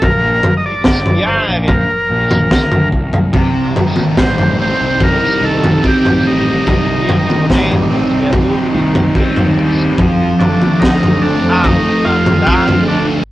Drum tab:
SD |----o-------o---|----o-----------|----o-----------|----o-----------|
T2 |-----------ooo--|---o-------o----|---o-------o----|---o-------o----|
FT |o-o--o--o--o-o-o|o-o--o--o--o-o--|o-o--o--o--o-o--|o-o--o--o--o-o--|
BD |o---o---o---o-o-|o---o---o---o---|o---o---o---o---|o---o---o---o---|